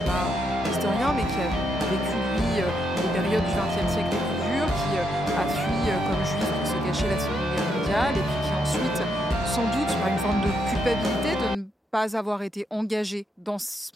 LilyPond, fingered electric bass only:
\new Staff \with { instrumentName = "Fingered electric bass" } { \clef bass \time 4/4 \key c \dorian \tempo 4 = 104 c,8 c,8 f,8 c,8 c,8 c,8 c,4 | f,,8 f,,8 bes,,8 f,,8 f,,8 f,,8 f,,4 | g,,8 g,,8 c,8 g,,8 g,,8 g,,8 ees,4 | d,8 d,8 g,8 d,8 d,8 d,8 bes,,4 |
c,8 c,8 f,8 c,8 c,8 c,8 c,4 | }